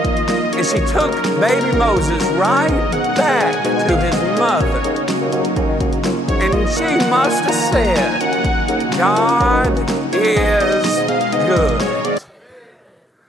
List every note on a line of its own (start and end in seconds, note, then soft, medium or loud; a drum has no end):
0.00 0.51 D#3 medium
0.00 0.51 F3 medium
0.00 2.65 A#3 medium
0.00 0.51 F4 medium
0.00 0.28 D#5 medium
0.05 0.14 A#2 medium
0.05 0.21 A#3 medium
0.05 0.21 D#4 medium
0.05 0.21 F4 medium
0.05 kick medium
0.05 closed hi-hat medium
0.17 closed hi-hat soft
0.28 0.38 A#2 medium
0.28 0.45 A#3 medium
0.28 0.45 D#4 medium
0.28 0.45 F4 medium
0.28 0.54 D#5 medium
0.28 snare loud
0.28 closed hi-hat medium
0.52 0.81 D#2 medium
0.52 2.67 C#3 medium
0.52 2.67 F#3 medium
0.52 0.91 C#4 medium
0.52 0.91 D#4 medium
0.52 6.49 D#4 medium
0.52 0.91 F#4 medium
0.52 0.76 C#5 medium
0.52 closed hi-hat medium
0.65 closed hi-hat soft
0.77 0.87 C#5 medium
0.77 kick loud
0.77 closed hi-hat medium
1.00 1.10 D#2 loud
1.00 1.17 C#4 medium
1.00 1.17 D#4 medium
1.00 1.17 F#4 medium
1.00 1.45 A#4 medium
1.00 closed hi-hat medium
1.12 closed hi-hat soft
1.24 1.41 C#4 medium
1.24 1.41 D#4 medium
1.24 1.41 G#4 medium
1.24 snare loud
1.24 closed hi-hat medium
1.37 1.46 D#2 medium
1.49 1.58 D#2 loud
1.49 1.65 C#4 medium
1.49 1.65 D#4 medium
1.49 1.65 F#4 medium
1.49 2.40 A#4 loud
1.49 closed hi-hat medium
1.61 closed hi-hat medium
1.73 1.82 D#2 loud
1.73 1.89 C#4 medium
1.73 1.89 D#4 medium
1.73 1.89 F#4 loud
1.73 kick medium
1.73 closed hi-hat medium
1.85 1.94 D#3 medium
1.97 2.06 D#2 medium
1.97 2.13 C#4 medium
1.97 2.13 D#4 medium
1.97 2.13 F#4 medium
1.97 kick medium
1.97 closed hi-hat medium
2.09 closed hi-hat soft
2.20 2.30 D#2 loud
2.20 2.37 C#4 medium
2.20 2.37 D#4 medium
2.20 2.37 F#4 medium
2.20 snare loud
2.20 closed hi-hat medium
2.39 2.46 D#5 medium
2.45 2.54 F#2 medium
2.45 2.61 C#4 medium
2.45 2.61 D#4 medium
2.45 2.61 F#4 medium
2.45 2.70 C#5 medium
2.45 closed hi-hat medium
2.57 closed hi-hat soft
2.69 2.78 G#2 loud
2.69 4.59 B2 medium
2.69 4.59 D#3 medium
2.69 4.59 G#3 medium
2.69 2.85 B3 medium
2.69 2.85 D#4 medium
2.69 2.85 G#4 loud
2.69 2.94 D#5 loud
2.69 kick loud
2.69 closed hi-hat medium
2.92 3.02 G#2 medium
2.92 3.09 B3 medium
2.92 3.09 D#4 medium
2.92 3.09 G#4 medium
2.92 3.42 F#5 loud
2.92 closed hi-hat medium
3.04 closed hi-hat soft
3.16 3.33 B3 medium
3.16 3.33 D#4 medium
3.16 3.33 G#4 medium
3.16 snare loud
3.16 closed hi-hat medium
3.29 3.38 G#2 loud
3.41 3.50 G#2 medium
3.41 3.57 B3 medium
3.41 3.57 D#4 medium
3.41 3.57 G#4 medium
3.41 3.64 G#5 loud
3.41 closed hi-hat medium
3.53 closed hi-hat soft
3.65 3.74 G#2 medium
3.65 3.81 B3 medium
3.65 3.81 D#4 medium
3.65 3.81 F#4 loud
3.65 3.90 G#5 loud
3.65 closed hi-hat medium
3.77 3.86 G#3 medium
3.89 3.98 G#2 medium
3.89 4.05 B3 medium
3.89 4.05 D#4 medium
3.89 4.05 G#4 medium
3.89 4.14 F5 loud
3.89 kick medium
3.89 closed hi-hat medium
4.01 closed hi-hat soft
4.12 4.22 G#2 medium
4.12 4.29 B3 medium
4.12 4.29 D#4 medium
4.12 4.29 G#4 medium
4.12 4.60 D#5 loud
4.12 snare loud
4.12 closed hi-hat medium
4.37 4.46 C#2 medium
4.37 4.53 B3 medium
4.37 4.53 D#4 medium
4.37 4.53 G#4 medium
4.37 closed hi-hat medium
4.49 closed hi-hat soft
4.61 4.70 D#2 medium
4.61 6.51 C#3 medium
4.61 6.51 F#3 medium
4.61 6.51 A#3 medium
4.61 4.77 C#4 medium
4.61 4.77 D#4 medium
4.61 4.77 F#4 loud
4.61 5.05 C#5 medium
4.61 kick loud
4.61 closed hi-hat medium
4.84 4.94 D#2 loud
4.84 5.01 C#4 medium
4.84 5.01 D#4 medium
4.84 5.01 G#4 medium
4.84 closed hi-hat medium
4.96 closed hi-hat soft
5.08 5.25 C#4 medium
5.08 5.25 D#4 medium
5.08 5.25 F#4 medium
5.08 snare loud
5.08 closed hi-hat medium
5.21 5.30 D#2 medium
5.32 5.42 D#2 medium
5.32 5.49 C#4 medium
5.32 5.49 D#4 medium
5.32 5.49 F#4 loud
5.32 closed hi-hat medium
5.45 closed hi-hat medium
5.56 5.66 D#2 loud
5.56 5.73 C#4 loud
5.56 5.73 D#4 loud
5.56 5.73 F#4 loud
5.56 kick medium
5.56 closed hi-hat medium
5.68 5.78 D#3 medium
5.80 5.90 D#2 medium
5.80 5.97 C#4 medium
5.80 5.97 D#4 medium
5.80 5.97 F#4 loud
5.80 kick loud
5.80 closed hi-hat medium
5.93 closed hi-hat soft
6.04 6.14 D#2 medium
6.04 6.21 C#4 medium
6.04 6.21 D#4 medium
6.04 6.21 F4 medium
6.04 snare loud
6.04 closed hi-hat medium
6.28 6.38 G#2 medium
6.28 6.45 C#4 medium
6.28 6.45 D#4 medium
6.28 6.45 F#4 medium
6.28 6.54 C#5 medium
6.28 kick medium
6.28 closed hi-hat medium
6.41 closed hi-hat soft
6.52 6.62 A#2 loud
6.52 8.19 D#3 medium
6.52 8.19 F3 medium
6.52 6.69 A#3 medium
6.52 10.33 A#3 medium
6.52 6.69 D#4 medium
6.52 8.19 D#4 medium
6.52 6.69 F4 loud
6.52 6.78 D#5 medium
6.52 kick loud
6.52 closed hi-hat medium
6.76 6.86 A#2 loud
6.76 6.93 A#3 medium
6.76 6.93 D#4 medium
6.76 6.93 F4 medium
6.76 7.24 F#5 loud
6.76 closed hi-hat medium
6.88 closed hi-hat medium
7.00 7.17 A#3 medium
7.00 7.17 D#4 medium
7.00 7.17 F4 medium
7.00 snare loud
7.00 closed hi-hat medium
7.13 7.22 A#2 medium
7.24 7.34 A#2 loud
7.24 7.41 A#3 medium
7.24 7.41 D#4 medium
7.24 7.41 F4 medium
7.24 7.50 G#5 loud
7.24 closed hi-hat medium
7.37 closed hi-hat medium
7.48 7.58 A#2 loud
7.48 7.65 A#3 medium
7.48 7.65 D#4 medium
7.48 7.65 F4 loud
7.48 7.72 A#5 loud
7.48 closed hi-hat medium
7.61 7.70 A#3 loud
7.72 7.82 A#2 medium
7.72 7.89 A#3 medium
7.72 7.89 D#4 medium
7.72 7.89 F4 medium
7.72 7.98 A#5 loud
7.72 kick medium
7.72 closed hi-hat medium
7.85 closed hi-hat soft
7.96 8.06 A#2 medium
7.96 8.13 A#3 medium
7.96 8.13 D#4 medium
7.96 8.13 F4 medium
7.96 8.22 G#5 loud
7.96 snare loud
7.96 closed hi-hat medium
8.21 8.49 D#2 medium
8.21 10.34 C#3 medium
8.21 10.34 F#3 medium
8.21 8.59 C#4 medium
8.21 8.59 D#4 medium
8.21 12.19 D#4 medium
8.21 8.59 F#4 medium
8.21 9.17 F#5 loud
8.21 closed hi-hat medium
8.33 closed hi-hat soft
8.45 kick loud
8.45 closed hi-hat medium
8.68 8.78 D#2 loud
8.68 8.85 C#4 medium
8.68 8.85 D#4 medium
8.68 8.85 G#4 medium
8.68 closed hi-hat medium
8.80 closed hi-hat soft
8.92 9.09 C#4 medium
8.92 9.09 D#4 medium
8.92 9.09 F#4 loud
8.92 snare loud
8.92 closed hi-hat medium
9.05 9.14 D#2 medium
9.16 9.26 D#2 loud
9.16 9.33 C#4 medium
9.16 9.33 D#4 medium
9.16 9.33 F4 medium
9.16 closed hi-hat medium
9.29 closed hi-hat medium
9.40 9.50 D#2 loud
9.40 9.57 C#4 loud
9.40 9.57 D#4 loud
9.40 9.57 F#4 loud
9.40 kick medium
9.40 closed hi-hat medium
9.53 9.62 D#3 medium
9.64 9.74 D#2 medium
9.64 9.81 C#4 medium
9.64 9.81 D#4 medium
9.64 9.81 F#4 loud
9.64 kick medium
9.64 closed hi-hat medium
9.77 closed hi-hat soft
9.88 9.98 D#2 loud
9.88 10.05 C#4 medium
9.88 10.05 D#4 medium
9.88 10.05 F#4 loud
9.88 snare loud
9.88 closed hi-hat medium
10.13 10.22 F#2 medium
10.13 10.29 C#4 medium
10.13 10.29 D#4 medium
10.13 10.29 F#4 medium
10.13 10.23 C#5 medium
10.13 closed hi-hat medium
10.25 closed hi-hat soft
10.36 10.46 G#2 loud
10.36 12.19 B2 medium
10.36 12.19 D#3 medium
10.36 12.19 G#3 medium
10.36 10.53 B3 medium
10.36 10.53 D#4 medium
10.36 10.53 G#4 loud
10.36 10.59 D#5 loud
10.36 kick loud
10.36 closed hi-hat medium
10.60 10.70 G#2 loud
10.60 10.77 B3 medium
10.60 10.77 D#4 medium
10.60 10.77 G#4 medium
10.60 11.05 D#5 loud
10.60 closed hi-hat medium
10.72 closed hi-hat soft
10.84 11.01 B3 medium
10.84 11.01 D#4 medium
10.84 11.01 G#4 medium
10.84 snare loud
10.84 closed hi-hat medium
10.96 11.06 G#2 medium
11.08 11.18 G#2 loud
11.08 11.25 B3 medium
11.08 11.25 D#4 medium
11.08 11.25 G#4 medium
11.08 11.31 F5 loud
11.08 closed hi-hat medium
11.21 closed hi-hat medium
11.32 11.42 G#2 loud
11.32 11.49 B3 medium
11.32 11.49 D#4 medium
11.32 11.49 G#4 loud
11.32 11.77 D#5 loud
11.32 closed hi-hat medium
11.44 11.54 G#3 medium
11.56 11.66 G#2 medium
11.56 11.73 B3 medium
11.56 11.73 D#4 medium
11.56 11.73 G#4 medium
11.56 kick loud
11.56 closed hi-hat medium
11.69 closed hi-hat soft
11.80 11.90 G#2 medium
11.80 11.97 B3 medium
11.80 11.97 D#4 medium
11.80 11.97 G#4 medium
11.80 12.06 C#5 medium
11.80 snare loud
11.80 closed hi-hat medium
12.04 12.14 G#2 medium
12.04 12.19 B3 medium
12.04 12.19 D#4 medium
12.04 12.19 G#4 medium
12.04 12.19 D5 loud
12.04 closed hi-hat medium